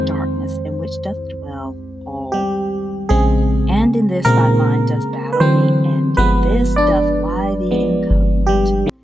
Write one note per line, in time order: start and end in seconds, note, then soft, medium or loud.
0.00 2.67 F2 medium
0.00 2.67 D#3 soft
0.00 2.68 G#3 medium
0.00 2.29 C4 medium
0.00 2.28 C5 loud
2.32 3.06 G3 medium
2.32 3.12 G4 medium
3.09 3.84 A#1 loud
3.09 4.24 C#3 medium
3.09 4.22 G#3 medium
3.09 4.24 C4 medium
3.09 4.21 G#4 medium
4.25 4.99 A#2 loud
4.25 4.60 C#3 medium
4.25 4.60 G#3 soft
4.25 5.30 A#3 medium
4.25 4.60 C4 medium
4.25 5.37 A#4 loud
5.33 5.40 B4 medium
5.40 6.14 D3 loud
5.40 5.93 E3 medium
5.40 5.93 F#3 medium
5.40 6.14 C4 medium
5.40 6.20 C5 loud
6.17 8.06 G1 loud
6.17 7.29 F3 medium
6.17 7.29 G#3 medium
6.17 6.73 B3 medium
6.17 6.78 B4 loud
6.76 7.50 D4 medium
6.76 7.49 D5 medium
7.71 8.06 F3 medium
7.71 8.06 G#3 soft
7.71 8.06 B3 medium
8.10 8.84 G1 loud
8.47 8.86 G3 medium
8.47 8.89 G4 medium
8.86 8.89 D#3 medium